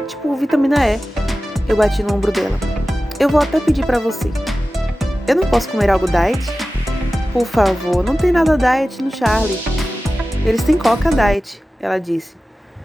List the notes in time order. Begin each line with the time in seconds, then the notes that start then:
Already playing: E4 A4 C5
0.49 E4 A4 C5
0.76 E1 G3 D4 E4 B4 D5, kick, closed hi-hat, crash
1.03 muted clean electric guitar stroke, closed hi-hat
1.16 E1 G3 D4 E4 B4 E5
1.28 E4, snare, clap, closed hi-hat
1.43 D5, muted clean electric guitar stroke
1.56 E1, kick, closed hi-hat
1.70 E4 E5
1.82 G1 G5, muted clean electric guitar stroke, closed hi-hat
2.09 B3, kick, closed hi-hat
2.23 D4 D5, closed hi-hat
2.35 D4, snare, clap, closed hi-hat
2.49 E1
2.62 E1 G3 D4 E4 B4 E5, muted clean electric guitar stroke, closed hi-hat
2.76 D#1 B3
2.88 E1 G3 D4 E4 B4 G5, kick, closed hi-hat
3.15 muted clean electric guitar stroke, closed hi-hat
3.29 E2 G3 D4 E4 A4 E5, kick
3.41 E4, snare, clap, closed hi-hat
3.55 D5, muted clean electric guitar stroke
3.68 E1, kick, closed hi-hat
3.82 E4 E5
3.95 E5, muted clean electric guitar stroke, closed hi-hat
4.09 G3 D4 E4 B4
4.21 G1 B3, kick, closed hi-hat
4.35 D4 D5, closed hi-hat
4.47 E1 D4, snare, clap, closed hi-hat
4.74 D#1 E5, muted clean electric guitar stroke, closed hi-hat
4.89 B3
5.01 E1 G3 C4 E4 C5 D5, kick, closed hi-hat, noise sweep
5.28 muted clean electric guitar stroke, closed hi-hat
5.42 E1 G3 C4 D4 E4 C5 E5
5.53 E4, snare, clap, closed hi-hat
5.68 D5, muted clean electric guitar stroke
5.80 E1, kick, closed hi-hat
5.94 E4 E5
6.07 G1 G5, muted clean electric guitar stroke, closed hi-hat
6.33 C4, kick, closed hi-hat
6.48 D4 D5, closed hi-hat
6.59 D4, snare, clap, closed hi-hat
6.74 E1
6.87 E1 G3 C4 E4 C5 E5, muted clean electric guitar stroke, closed hi-hat
7.01 D#1 C4
7.13 E1 G3 C4 E4 C5 G5, kick, closed hi-hat
7.40 muted clean electric guitar stroke, closed hi-hat
7.54 E2 G3 C4 D4 E4 C5 E5, kick
7.66 E4, snare, clap, closed hi-hat
7.80 D5, muted clean electric guitar stroke
7.93 E1, kick, closed hi-hat
8.07 E4 E5, closed hi-hat
8.19 E5, muted clean electric guitar stroke, kick, closed hi-hat
8.33 G3 C4 E4 B4
8.46 G1 C4, kick, closed hi-hat
8.60 D4 G5, closed hi-hat
8.73 D4
8.99 muted clean electric guitar stroke
9.13 C4
9.25 E1 G3 B3 D4 E4 B4, kick, closed hi-hat, crash, tambourine, downlifter
9.52 muted clean electric guitar stroke, closed hi-hat, tambourine
9.66 E1 G3 B3 D4 E4 F#4
9.78 E4, snare, clap, closed hi-hat, tambourine
9.93 muted clean electric guitar stroke
10.05 E1 G3 B3 D4 E4 B4, kick, closed hi-hat, tambourine
10.19 E4
10.32 G1, muted clean electric guitar stroke, closed hi-hat
10.58 G3 B3 D4 E4 B4, kick, closed hi-hat, tambourine
10.72 D4, closed hi-hat
10.84 D4, snare, clap, closed hi-hat, tambourine
10.99 E1
11.11 E1 G3 B3 D4 E4 B4, muted clean electric guitar stroke, closed hi-hat, tambourine
11.26 D#1 B3